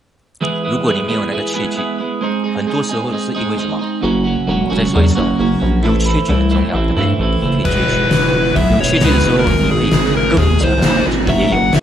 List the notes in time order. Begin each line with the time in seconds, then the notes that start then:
0.41 E2 E3 G#3 B3 E4 G#4
0.63 G#3 B3 E4 G#4
0.86 G#3 B3 E4 G#4
1.08 E2 E3 G#3 B3 E4 G#4
1.31 G#3 B3 E4 G#4
1.54 E2 E3 G#3 B3 E4 G#4
1.76 G#3 B3 E4 G#4
1.98 G#3 B3 E4 G#4
2.21 G#3 C4 D#4 G#4
2.44 C4 D#4 G#4
2.67 G#3 C4 D#4 G#4
2.89 G#3 C4 D#4 G#4
3.11 G#3 C4 D#4 G#4
3.35 G#3 C4 D#4 G#4
3.56 G#3 C4 D#4 G#4
3.79 C4 D#4 G#4
4.01 F#1 F#2 C#3 F#3 A#3 C#4 F#4
4.24 F#3 A#3 C#4 F#4
4.47 E1 F#3 A#3 C#4 F#4
4.70 E1 F#2 C#3 F#3 A#3 C#4 F#4
4.93 E2 F#3 A#3 C#4 F#4
5.15 F#1 F#2 C#3 F#3 A#3 C#4 F#4
5.38 F#1 F#3 A#3 C#4 F#4
5.60 A#1 F#3 A#3 C#4 F#4
5.82 A1 A2 E3 A3 C4 E4
6.06 A3 C4 E4
6.28 C2 E3 A3 C4 E4
6.51 A2 E3 A3 C4 E4
6.74 A1 E3 A3 C4 E4
6.97 G2 A2 E3 A3 C4 E4
7.19 A1 E3 A3 C4 E4
7.42 F#1 A3 C4 E4
7.64 E1 E2 B2 E3 G#3 B3 E4 B4, kick, crash
7.88 E1
8.10 E1 E3 G#3 B3 E4, snare, open hi-hat
8.32 E1
8.56 B1 E2 B2 E3 G#3 B3 E4 E5, kick, open hi-hat
8.78 E1 E3 G#3 B3 E4 C#5
9.01 C#2 E3 G#3 B3 E4 B4, snare, open hi-hat
9.24 F#1 E3 G#3 B3 E4
9.39 A#4
9.47 G#1 G#2 D#3 G#3 C4 D#4 G#4, kick, open hi-hat
9.70 G#1 G#4
9.91 G#1 G#3 C4 D#4 G#4, snare, open hi-hat
10.17 A#4
10.37 D#2 G#2 D#3 G#3 C4 D#4 G#4, kick, open hi-hat
10.59 C2 G#3 C4 D#4 G#4
10.64 C5
10.82 F#1 G#3 C4 D#4 G#4, snare, open hi-hat
11.04 G#1 G#3 C4 D#4 G#4
11.26 F#1 F#3 C#4 F#4 A#4 E5, kick, open hi-hat
11.51 F#1 F#5
11.71 F#1 F#3 C#4 F#4 A#4 E5, snare, open hi-hat